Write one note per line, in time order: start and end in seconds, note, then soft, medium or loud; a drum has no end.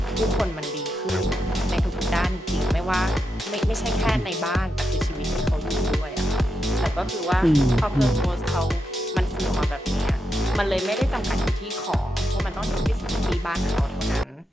0.00 0.15 F#1 medium
0.00 14.23 F#4 medium
0.00 14.23 A4 medium
0.00 1.77 B4 medium
0.07 snare medium
0.16 0.38 F#1 loud
0.16 open hi-hat loud
0.16 ride medium
0.16 tambourine medium
0.31 closed hi-hat medium
0.31 tambourine soft
0.40 kick loud
0.40 snare loud
0.40 closed hi-hat medium
0.40 ride medium
0.63 snare soft
0.63 open hi-hat loud
0.63 ride medium
0.63 tambourine medium
0.77 closed hi-hat medium
0.77 tambourine soft
0.86 closed hi-hat medium
0.86 ride medium
0.86 tambourine soft
1.09 1.21 F#2 medium
1.09 open hi-hat loud
1.09 ride medium
1.09 tambourine medium
1.23 1.44 F#1 loud
1.23 closed hi-hat medium
1.23 tambourine soft
1.32 snare loud
1.32 closed hi-hat medium
1.32 ride loud
1.32 tambourine soft
1.46 1.54 F#1 medium
1.46 snare soft
1.55 1.77 F#1 loud
1.55 snare loud
1.55 open hi-hat loud
1.55 ride medium
1.55 tambourine medium
1.69 closed hi-hat medium
1.69 tambourine soft
1.78 1.90 F#1 loud
1.78 5.46 D#5 medium
1.78 kick loud
1.78 closed hi-hat medium
1.78 ride medium
1.78 tambourine soft
1.92 2.00 F#1 medium
1.92 ride soft
2.01 2.23 F#1 loud
2.01 snare soft
2.01 open hi-hat loud
2.01 ride medium
2.01 tambourine medium
2.15 closed hi-hat medium
2.15 tambourine soft
2.24 kick loud
2.24 snare loud
2.24 closed hi-hat medium
2.24 ride medium
2.47 2.92 F#1 loud
2.47 open hi-hat loud
2.47 ride medium
2.47 tambourine medium
2.61 closed hi-hat medium
2.61 ride soft
2.61 tambourine soft
2.70 kick loud
2.70 closed hi-hat medium
2.70 ride medium
2.94 3.38 A1 medium
2.94 snare medium
2.94 open hi-hat loud
2.94 ride medium
2.94 tambourine medium
3.08 closed hi-hat medium
3.08 tambourine soft
3.17 kick loud
3.17 snare loud
3.17 closed hi-hat medium
3.17 ride loud
3.40 snare medium
3.40 open hi-hat loud
3.40 ride medium
3.40 tambourine medium
3.47 snare medium
3.47 ride medium
3.54 snare medium
3.54 closed hi-hat medium
3.54 ride medium
3.54 tambourine soft
3.58 snare medium
3.58 ride medium
3.63 3.84 F#1 medium
3.63 kick loud
3.63 closed hi-hat medium
3.63 ride medium
3.77 snare medium
3.86 4.07 F#1 loud
3.86 open hi-hat loud
3.86 ride medium
3.86 tambourine medium
4.00 closed hi-hat medium
4.00 tambourine soft
4.09 kick loud
4.09 snare loud
4.09 closed hi-hat medium
4.09 ride medium
4.09 tambourine soft
4.32 open hi-hat loud
4.32 ride medium
4.32 tambourine medium
4.46 closed hi-hat medium
4.46 tambourine soft
4.55 5.00 F#1 medium
4.55 kick loud
4.55 snare soft
4.55 closed hi-hat medium
4.55 ride medium
4.55 tambourine soft
4.78 snare loud
4.78 open hi-hat loud
4.78 ride medium
4.78 tambourine medium
4.92 closed hi-hat medium
4.92 tambourine soft
5.01 5.46 E1 loud
5.01 kick loud
5.01 snare loud
5.01 closed hi-hat medium
5.01 ride medium
5.01 tambourine soft
5.15 ride soft
5.24 open hi-hat medium
5.24 open hi-hat loud
5.24 tambourine medium
5.38 closed hi-hat medium
5.38 tambourine soft
5.47 5.59 F#1 medium
5.47 9.16 B4 medium
5.47 kick loud
5.47 closed hi-hat medium
5.47 ride medium
5.47 tambourine soft
5.61 5.69 F#1 loud
5.61 ride soft
5.70 5.92 F#1 loud
5.70 snare soft
5.70 open hi-hat loud
5.70 ride medium
5.70 tambourine medium
5.84 closed hi-hat medium
5.84 tambourine soft
5.93 kick loud
5.93 snare loud
5.93 closed hi-hat medium
5.93 ride medium
6.17 6.61 F#1 loud
6.17 open hi-hat loud
6.17 ride medium
6.17 tambourine medium
6.30 closed hi-hat medium
6.30 ride soft
6.30 tambourine soft
6.40 kick loud
6.40 closed hi-hat medium
6.40 ride medium
6.63 7.07 A1 loud
6.63 snare medium
6.63 open hi-hat loud
6.63 ride medium
6.63 tambourine medium
6.77 closed hi-hat medium
6.77 tambourine soft
6.86 kick loud
6.86 snare loud
6.86 closed hi-hat medium
6.86 ride loud
7.09 open hi-hat loud
7.09 ride medium
7.09 tambourine medium
7.23 snare soft
7.23 closed hi-hat medium
7.23 tambourine soft
7.32 7.54 F#1 medium
7.32 kick loud
7.32 closed hi-hat medium
7.32 ride medium
7.46 snare medium
7.55 7.77 F#1 loud
7.55 open hi-hat loud
7.55 ride medium
7.55 tambourine medium
7.69 closed hi-hat medium
7.69 tambourine soft
7.78 8.13 G#1 loud
7.78 kick loud
7.78 snare loud
7.78 closed hi-hat medium
7.78 ride medium
7.78 tambourine soft
8.01 open hi-hat loud
8.01 ride medium
8.01 tambourine medium
8.15 8.46 A1 loud
8.15 closed hi-hat medium
8.15 tambourine soft
8.24 kick loud
8.24 snare loud
8.24 closed hi-hat medium
8.24 ride medium
8.24 tambourine soft
8.47 8.69 F#1 loud
8.47 snare loud
8.47 open hi-hat loud
8.47 ride medium
8.47 tambourine medium
8.61 closed hi-hat medium
8.61 tambourine soft
8.70 kick loud
8.70 snare loud
8.70 closed hi-hat medium
8.70 ride medium
8.70 tambourine soft
8.84 snare soft
8.94 open hi-hat loud
8.94 open hi-hat medium
8.94 tambourine medium
9.07 closed hi-hat medium
9.07 tambourine soft
9.17 9.28 F#1 medium
9.17 12.85 D#5 medium
9.17 kick loud
9.17 closed hi-hat soft
9.17 ride medium
9.17 tambourine soft
9.30 9.38 F#1 loud
9.30 ride soft
9.40 9.61 F#1 medium
9.40 snare soft
9.40 open hi-hat loud
9.40 ride medium
9.40 tambourine medium
9.54 closed hi-hat medium
9.54 tambourine soft
9.63 kick loud
9.63 snare loud
9.63 closed hi-hat medium
9.63 ride medium
9.86 10.31 F#1 loud
9.86 open hi-hat loud
9.86 ride medium
9.86 tambourine medium
10.00 closed hi-hat medium
10.00 ride soft
10.00 tambourine soft
10.09 kick loud
10.09 closed hi-hat soft
10.09 ride medium
10.32 10.77 A1 loud
10.32 snare medium
10.32 open hi-hat loud
10.32 ride medium
10.32 tambourine medium
10.46 closed hi-hat medium
10.46 tambourine soft
10.55 kick loud
10.55 snare loud
10.55 closed hi-hat medium
10.55 ride loud
10.78 snare medium
10.78 open hi-hat loud
10.78 ride medium
10.78 tambourine medium
10.85 snare medium
10.85 ride medium
10.92 snare medium
10.92 closed hi-hat medium
10.92 ride medium
10.92 tambourine soft
10.97 snare medium
10.97 ride medium
11.01 11.23 F#1 medium
11.01 kick loud
11.01 closed hi-hat soft
11.01 ride medium
11.15 snare medium
11.24 11.46 F#1 loud
11.24 open hi-hat loud
11.24 ride medium
11.24 tambourine medium
11.38 closed hi-hat medium
11.38 tambourine soft
11.47 kick loud
11.47 snare loud
11.47 closed hi-hat medium
11.47 ride medium
11.70 open hi-hat loud
11.70 ride medium
11.70 tambourine medium
11.84 closed hi-hat medium
11.84 tambourine soft
11.93 12.38 F#1 medium
11.93 kick loud
11.93 snare soft
11.93 closed hi-hat medium
11.93 ride medium
11.93 tambourine soft
12.17 snare loud
12.17 open hi-hat loud
12.17 ride medium
12.17 tambourine medium
12.31 closed hi-hat medium
12.31 tambourine soft
12.40 12.84 E1 loud
12.40 kick loud
12.40 snare loud
12.40 closed hi-hat medium
12.40 ride medium
12.40 tambourine soft
12.54 ride soft
12.63 open hi-hat loud
12.63 open hi-hat medium
12.63 tambourine medium
12.77 closed hi-hat medium
12.77 tambourine soft
12.86 12.98 F#1 medium
12.86 14.23 C#5 medium
12.86 kick loud
12.86 closed hi-hat medium
12.86 ride medium
12.86 tambourine soft
13.00 13.07 F#1 loud
13.00 ride soft
13.09 13.31 F#1 loud
13.09 snare soft
13.09 open hi-hat loud
13.09 ride medium
13.09 tambourine medium
13.23 closed hi-hat medium
13.23 tambourine soft
13.32 kick loud
13.32 snare loud
13.32 closed hi-hat medium
13.32 ride medium
13.55 14.00 F#1 loud
13.55 open hi-hat loud
13.55 ride medium
13.55 tambourine medium
13.69 closed hi-hat medium
13.69 ride soft
13.69 tambourine soft
13.78 kick loud
13.78 closed hi-hat medium
13.78 ride medium
13.78 tambourine soft
14.01 14.23 A1 loud
14.01 snare medium
14.01 open hi-hat loud
14.01 ride medium
14.01 tambourine medium
14.15 closed hi-hat medium
14.15 tambourine soft